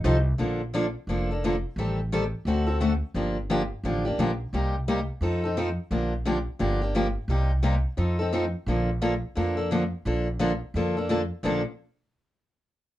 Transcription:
0.04 C2 F3 C4 D#4 A4
0.38 A#1 D3 F3 A#3 D4 A4
0.74 D3 F3 A#3 D4 A4
1.07 F1 D3 F3 A#3 D4 A4
1.31 A#3 D4 A4
1.44 D3 F3 A#3 D4 A4
1.76 A1 D#3 G3 C4 G4 A4
2.12 D#3 G3 C4 G4 A4
2.45 D2 D3 A3 C4 F#4 A4
2.67 C4 F#4 A4
2.80 D3 A3 C4 F#4 A4
3.14 G1 D3 F3 A#3 D4 G4
3.50 D3 F3 A#3 D4 G4
3.83 A1 D3 F3 A#3 D4 G4
4.05 A#3 D4 G4
4.18 A#1 D3 F3 A#3 D4 G4
4.53 C2 C3 G3 A#3 D#4 G4
4.88 C3 G3 A#3 D#4 G4
5.21 F2 F3 C4 D#4 A4
5.44 C4 D#4 A4
5.57 F3 C4 D#4 A4
5.91 A#1 D3 F3 A#3 D4 G4
6.25 D3 F3 A#3 D4 G4
6.59 G1 D3 F3 A#3 D4 G4
6.82 A#3 D4 G4
6.95 D3 F3 A#3 D4 G4
7.28 C2 C3 G3 A#3 D#4 G4
7.63 C3 G3 A#3 D#4 G4
7.97 F2 F3 C4 D#4 A4
8.19 C4 D#4 A4
8.33 F3 C4 D#4 A4
8.66 A#1 D3 F3 A#3 D4 A4
9.02 D3 F3 A#3 D4 A4
9.36 F2 D3 F3 A#3 D4 A4
9.57 A#3 D4 A4
9.71 D3 F3 A#3 D4 A4
10.05 A#1 D3 F3 A#3 D4 A4
10.39 D3 F3 A#3 D4 A4
10.74 F2 D3 F3 A#3 D4 A4
10.97 A#3 D4 A4
11.09 D3 F3 A#3 D4 A4
11.43 A#1 A#2 D3 F3 A#3 D4 A4

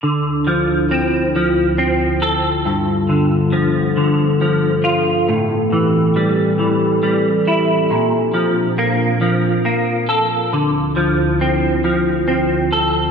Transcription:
0.03 D2 D3 E4 F4 C5
0.47 F3
0.91 C4
1.36 F3
1.78 C4
2.22 A4
2.63 G2 B3 A4
3.09 D3
3.52 F3
3.97 D3
4.41 F3
4.84 F4
5.27 A2 E3 C4 G4
5.72 E3
6.16 G3
6.59 E3
7.03 G3
7.47 E4
7.90 A#2 F3 D4
8.34 F3
8.78 A#3
9.21 F3
9.65 A#3
10.09 A4
10.52 D2 D3 E4 F4
10.96 F3
11.41 C4
11.84 F3
12.28 C4
12.72 A4

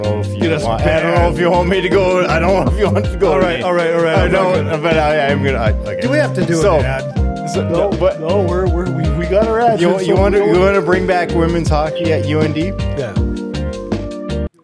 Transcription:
Already playing: G3 A#3 D4 F4 G4 A#4 C5
0.04 G2 F4 G4 A#4, closed hi-hat
0.23 closed hi-hat, cabasa
0.41 D5, snare, closed hi-hat, cabasa
0.60 G1, closed hi-hat, cabasa
0.79 G2 F4 G4 A#4 D5, kick, closed hi-hat
0.98 closed hi-hat, cabasa
1.15 G1 G3 A#3 D4 F4 A#4, kick, closed hi-hat, cabasa
1.36 closed hi-hat, cabasa
1.54 D2 F4 G4 A#4, closed hi-hat
1.73 G1, closed hi-hat, cabasa
1.91 G1, snare, closed hi-hat, cabasa
2.10 closed hi-hat, cabasa
2.28 D2 G3 A#3 D4 F4 G4 A#4 C5, closed hi-hat
2.48 G1, closed hi-hat, cabasa
2.67 kick, closed hi-hat, cabasa
2.85 G2, closed hi-hat, cabasa
3.04 G1 F4 G4 A#4, kick, closed hi-hat
3.23 snare, closed hi-hat, cabasa
3.42 G5, snare, closed hi-hat, cabasa
3.61 closed hi-hat, cabasa
3.79 F4 G4 A#4 D5, closed hi-hat
3.98 closed hi-hat, cabasa
4.15 C2 D#3 G3 A#3 C4 G4 D5, kick, closed hi-hat, cabasa
4.35 closed hi-hat, cabasa
4.54 G2 D4 D#4 A4 A#4, closed hi-hat
4.73 closed hi-hat, cabasa
4.91 C2 A#4, snare, closed hi-hat, cabasa
5.03 A4
5.10 G4, closed hi-hat, cabasa
5.21 A4
5.28 G2 D#3 G3 C4 D4 D#4 A#4 D5, closed hi-hat
5.48 C2, closed hi-hat, cabasa
5.66 C5, kick, closed hi-hat, cabasa
5.86 closed hi-hat, cabasa
6.04 C3 D4 D#4 A#4, closed hi-hat
6.23 closed hi-hat, cabasa
6.42 D5, snare, closed hi-hat, cabasa
6.61 C2, closed hi-hat, cabasa
6.78 C3 D4 D#4 A#4 D5, kick, closed hi-hat
6.99 closed hi-hat, cabasa
7.11 G5
7.15 C2 D#3 G3 C4 A#4 C5 F5, kick, closed hi-hat, cabasa
7.36 closed hi-hat, cabasa
7.54 G2 D4 D#4 A#4 D#5, closed hi-hat
7.74 C2, closed hi-hat, cabasa
7.92 C2 D5, snare, closed hi-hat, cabasa
8.11 closed hi-hat, cabasa
8.28 G2 D#3 G3 C4 D4 D#4 A#4 C5, closed hi-hat
8.48 C2, closed hi-hat, cabasa
8.66 F5, kick, closed hi-hat, cabasa
8.86 C3, closed hi-hat, cabasa
9.04 C2 D4 D#4 A#4 D#5, kick, closed hi-hat
9.23 snare, closed hi-hat, cabasa
9.42 snare, closed hi-hat, cabasa
9.61 closed hi-hat, cabasa
9.78 D4 D#4 A#4, closed hi-hat
9.99 closed hi-hat, cabasa
10.15 G1 G3 A#3 D4 F4 G4, kick, closed hi-hat, cabasa
10.36 closed hi-hat, cabasa
10.54 D2 F4 G4 A4 A#4, closed hi-hat
10.74 closed hi-hat, cabasa
10.92 G1, snare, closed hi-hat, cabasa
11.11 closed hi-hat, cabasa
11.27 D2 G3 A#3 D4 F4 G4 A#4, closed hi-hat
11.48 G1, closed hi-hat, cabasa
11.66 C5, kick, closed hi-hat, cabasa
11.86 closed hi-hat, cabasa
12.04 G2 F4 G4 A#4, closed hi-hat
12.23 closed hi-hat, cabasa
12.41 D5, snare, closed hi-hat, cabasa
12.61 G1, closed hi-hat, cabasa
12.79 G2 F4 G4 A#4 D5, kick, closed hi-hat
12.97 closed hi-hat, cabasa
13.15 G1 G3 A#3 D4 F4 A#4, kick, closed hi-hat, cabasa
13.36 closed hi-hat, cabasa
13.53 D2 F4 G4 A#4 C5, closed hi-hat
13.73 G1, closed hi-hat, cabasa
13.91 G1 D5, snare, closed hi-hat, cabasa
14.11 closed hi-hat, cabasa
14.28 D2 G3 A#3 D4 F4 G4 A#4, closed hi-hat

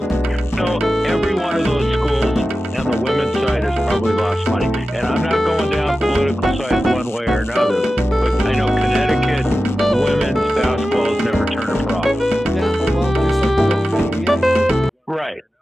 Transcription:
Already playing: G#4
0.10 B1 G#3 B3 D4 F#4, high bongo, high conga, short guiro
0.24 high bongo, high conga, high timbale, long guiro
0.39 high bongo, high conga, high timbale
0.52 A1, high bongo, low bongo, high conga, low timbale, short guiro
0.59 G#3 B3 D4 F#4
0.66 high conga, high timbale, short guiro
0.81 G#3 B3 C#4 E4 A4, high bongo, high conga, high timbale, long guiro
0.95 high conga
1.08 G#3 B3 C#4 E4 G#4, high bongo, high conga, high timbale, short guiro
1.23 E2, high timbale, short guiro
1.37 E4, high bongo, high conga, long guiro
1.51 G#3 B3 C#4 E4, high conga, high timbale
1.65 B1 G#4, high bongo, low bongo, high conga, high timbale, short guiro
1.80 A4, high conga, short guiro
1.93 high bongo, high conga, high timbale, long guiro
2.08 high bongo, high conga, high timbale
2.21 A3 C4 D#4 F#4, high bongo, high conga, high timbale, short guiro
2.36 F#2 A3 C4 D#4 F#4, high bongo, high conga, short guiro
2.49 high bongo, high timbale, long guiro
2.64 high bongo, high conga, high timbale
2.78 E2, high bongo, low bongo, high conga, short guiro
2.85 A3 C4 D#4 F#4
2.92 high conga, high timbale, short guiro
3.06 G3 B3 D4 F#4 A4, high bongo, high conga, high timbale, long guiro
3.20 high conga
3.33 G3 B3 D4 F#4 G4, high bongo, high conga, high timbale, short guiro
3.47 C#2, high timbale, short guiro
3.56 D#4
3.62 F4, high bongo, high conga, long guiro
3.76 A3 B3 F4 G#4, high conga, high timbale
3.90 F#2 G4, high bongo, low bongo, high conga, high timbale, low timbale, short guiro
4.04 A4, high conga, short guiro
4.18 high bongo, high conga, high timbale, long guiro
4.32 high bongo, high conga, high timbale
4.46 A3 C4 E4 F#4, high bongo, high conga, high timbale, short guiro
4.60 B1 A3 C4 E4 A4, high bongo, high conga, short guiro
4.74 high bongo, high conga, high timbale, long guiro
4.88 D#5, high bongo, high conga, high timbale
5.03 E2 F#5, high bongo, low bongo, high conga, short guiro
5.09 A3 C4 D#4 F#4
5.16 A5, high conga, high timbale, short guiro
5.30 G3 B3 D4 F#4 A4, high bongo, high conga, high timbale, long guiro
5.45 high conga
5.58 G3 B3 D4 G4, high bongo, high conga, high timbale, short guiro
5.73 C#2, high timbale, short guiro
5.87 F4, high bongo, high conga, long guiro
6.00 G#3 B3 D4 F4 G#4, high conga, high timbale
6.14 F#2, high bongo, low bongo, high conga, high timbale, low timbale, short guiro
6.28 high conga, short guiro
6.42 F#1 C4 E4 F#4, low bongo, high conga, high timbale, long guiro
6.70 F#1 C4 E4 F#4, low bongo, high conga, high timbale, long guiro
6.84 F#1 C4 E4 F#4, low bongo, high conga, high timbale, long guiro
7.27 B1 B3 D#4 F#4, low bongo, high conga, high timbale, long guiro
7.55 G3 B3 D4 F#4 D5, high bongo, high conga, high timbale
7.70 B4, high conga
7.83 high bongo, high conga, high timbale, short guiro
7.97 B1 G3 B3 D4 F#4, low conga, high timbale, short guiro
8.11 A4, high bongo, long guiro
8.26 high timbale
8.32 G3 B3 D4 F#4
8.39 G#1 G4, high bongo, low bongo, high conga, high timbale, low timbale, short guiro
8.53 F#4, high conga, short guiro
8.67 A#3 C4 D#4 F#4, high bongo, high conga, high timbale, long guiro
8.81 high bongo, high conga, high timbale
8.95 high bongo, high conga, high timbale, short guiro
9.09 C2 A#3 C4 D#4 F#4, high conga, short guiro
9.24 high bongo, high timbale, long guiro
9.38 high bongo, high conga, high timbale
9.44 A#3 C4 D#4 F#4
9.51 G1, high bongo, low bongo, high conga, low timbale, short guiro
9.65 high conga, high timbale, short guiro
9.79 A3 B3 D4 F#4 D5, high bongo, high conga, high timbale, long guiro
9.94 B4, high conga
10.07 high bongo, high conga, high timbale, short guiro
10.21 D2 A3 B3 D4 F#4, low conga, high timbale, short guiro
10.35 A4, high bongo, high conga, low conga, long guiro
10.50 high conga, high timbale
10.56 A3 B3 D4 F#4
10.63 E2 G4, high bongo, low bongo, high conga, high timbale, low timbale, short guiro
10.78 G#4, high conga, short guiro
10.91 G#3 C4 D4 G4, high bongo, high conga, high timbale, long guiro
11.05 high bongo, high conga, high timbale
11.19 high bongo, high conga, high timbale, short guiro
11.33 E2 G#3 C4 D4 A#4, high bongo, high conga, short guiro
11.47 high bongo, high conga, high timbale, long guiro
11.62 high bongo, high conga, high timbale
11.68 G#3 C4 D4 A#4
11.75 A1, high bongo, low bongo, high conga, low timbale, short guiro
11.90 high conga, high timbale, short guiro
12.03 B3 C#4 E4 G#4 C#5, high bongo, high conga, high timbale, long guiro
12.18 B4, high conga
12.31 high bongo, high conga, high timbale, short guiro
12.45 E2 B3 C#4 E4 F#4, low conga, high timbale, short guiro
12.59 A4, high bongo, long guiro
12.73 high conga, high timbale
12.80 B3 C#4 E4 G#4
12.87 C2 G#4, high bongo, low bongo, high conga, high timbale, short guiro
13.01 G4, high conga, short guiro
13.15 A#3 D4 E4 A4, high bongo, high conga, high timbale, long guiro
13.29 high bongo, high conga, high timbale
13.43 high bongo, high conga, high timbale, short guiro
13.57 G2 A#3 D4 E4 G4, high conga, short guiro
13.71 high bongo, high timbale, long guiro
13.85 high bongo, high conga, high timbale
13.92 A#3 D4 E4 A4
13.99 F2, high bongo, low bongo, high conga, low timbale, short guiro
14.12 high conga, high timbale, short guiro
14.27 A3 C4 E4 G4 D5, high bongo, high conga, high timbale, long guiro
14.41 C5, high conga
14.55 high bongo, high conga, high timbale, short guiro
14.69 C2 A3 C4 E4 G4 A4, low conga, high timbale, short guiro
14.83 high bongo, high conga, low conga, long guiro

